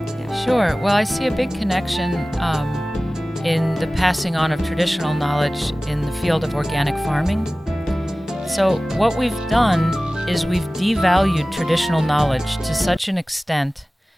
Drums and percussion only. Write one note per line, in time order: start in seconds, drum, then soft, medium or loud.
0.07 high bongo medium
0.07 high conga soft
0.07 maracas medium
0.27 high conga soft
0.27 maracas soft
0.48 high bongo medium
0.48 high conga loud
0.48 maracas soft
0.69 high bongo soft
0.69 maracas medium
0.89 high bongo medium
0.89 high conga soft
0.89 low conga medium
0.89 maracas medium
1.10 high conga soft
1.10 low conga medium
1.10 maracas soft
1.30 high bongo medium
1.30 low bongo medium
1.30 high conga medium
1.30 maracas soft
1.50 high bongo soft
1.50 high conga medium
1.50 maracas medium
1.71 high bongo medium
1.71 high conga soft
1.71 maracas medium
1.92 high conga soft
1.92 maracas soft
2.12 high bongo medium
2.12 high conga medium
2.12 maracas soft
2.33 high bongo soft
2.33 high conga loud
2.33 maracas medium
2.53 high bongo medium
2.53 high conga soft
2.53 maracas medium
2.74 high bongo soft
2.74 high conga soft
2.74 maracas soft
2.95 high bongo medium
2.95 low bongo medium
2.95 high conga medium
2.95 maracas soft
3.15 high bongo soft
3.15 maracas medium
3.36 high bongo medium
3.36 high conga soft
3.36 maracas medium
3.56 high conga soft
3.56 maracas soft
3.76 high bongo medium
3.76 high conga loud
3.76 maracas soft
3.97 high bongo soft
3.97 maracas medium
4.18 high bongo medium
4.18 high conga soft
4.18 low conga medium
4.18 maracas medium
4.38 high conga soft
4.38 low conga medium
4.38 maracas soft
4.59 high bongo medium
4.59 low bongo medium
4.59 high conga medium
4.59 maracas soft
4.79 high bongo soft
4.79 high conga medium
4.79 maracas medium
5.00 high bongo medium
5.00 high conga soft
5.00 maracas medium
5.21 high conga soft
5.21 maracas soft
5.41 high bongo medium
5.41 high conga medium
5.41 maracas soft
5.62 high bongo soft
5.62 high conga loud
5.62 maracas medium
5.82 high bongo medium
5.82 high conga soft
5.82 maracas medium
6.03 high bongo soft
6.03 high conga soft
6.03 maracas soft
6.23 high bongo medium
6.23 low bongo medium
6.23 high conga medium
6.23 maracas soft
6.43 high bongo soft
6.43 maracas medium
6.64 high bongo medium
6.64 high conga soft
6.64 maracas medium
6.85 high conga soft
6.85 maracas soft
7.05 high bongo medium
7.05 high conga loud
7.05 maracas soft
7.25 high bongo soft
7.25 maracas medium
7.46 high bongo medium
7.46 high conga soft
7.46 low conga medium
7.46 maracas medium
7.67 high conga soft
7.67 low conga medium
7.67 maracas soft
7.87 high bongo medium
7.87 low bongo medium
7.87 high conga medium
7.87 maracas soft
8.08 high bongo soft
8.08 high conga medium
8.08 maracas medium
8.28 high bongo medium
8.28 high conga soft
8.28 long guiro medium
8.28 maracas medium
8.49 high conga soft
8.49 maracas soft
8.69 high bongo medium
8.69 high conga medium
8.69 short guiro medium
8.69 maracas soft
8.90 high bongo soft
8.90 high conga loud
8.90 short guiro medium
8.90 maracas medium
9.10 high bongo medium
9.10 high conga soft
9.10 long guiro medium
9.10 maracas medium
9.31 high bongo soft
9.31 high conga soft
9.31 maracas soft
9.52 high bongo medium
9.52 low bongo medium
9.52 high conga medium
9.52 short guiro medium
9.52 maracas soft
9.72 high bongo soft
9.72 high conga medium
9.72 short guiro medium
9.72 maracas medium
9.93 high bongo medium
9.93 high conga soft
9.93 long guiro medium
9.93 maracas medium
10.13 high conga soft
10.13 maracas soft
10.34 high bongo medium
10.34 high conga loud
10.34 short guiro medium
10.34 maracas soft
10.54 high bongo soft
10.54 short guiro medium
10.54 maracas medium
10.75 high bongo medium
10.75 high conga soft
10.75 low conga medium
10.75 long guiro medium
10.75 maracas medium
10.96 high conga soft
10.96 low conga medium
10.96 maracas soft
11.16 high bongo medium
11.16 low bongo medium
11.16 high conga medium
11.16 short guiro medium
11.16 maracas soft
11.37 high bongo soft
11.37 high conga medium
11.37 short guiro medium
11.37 maracas medium
11.57 high bongo medium
11.57 long guiro medium
11.57 maracas medium
11.78 high conga soft
11.78 maracas soft
11.98 high bongo medium
11.98 high conga medium
11.98 short guiro medium
11.98 maracas soft
12.19 high bongo soft
12.19 high conga medium
12.19 short guiro medium
12.19 maracas medium
12.39 high bongo medium
12.39 high conga soft
12.39 long guiro medium
12.39 maracas medium
12.60 high bongo soft
12.60 high conga soft
12.60 maracas soft
12.80 high bongo medium
12.80 low bongo medium
12.80 high conga medium
12.80 short guiro medium
12.80 maracas soft